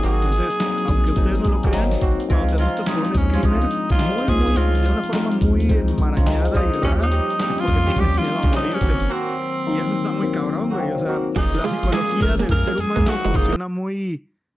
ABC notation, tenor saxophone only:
X:1
M:4/4
L:1/16
Q:"Swing 16ths" 1/4=106
K:Db
V:1 name="Tenor saxophone"
A12 z4 | z2 F2 E2 D2 E3 F3 A2 | F6 z8 E2 | D E3 E F3 =G F3 E D3 |
C12 z4 | E2 F2 A2 B2 B2 A2 G2 E2 |]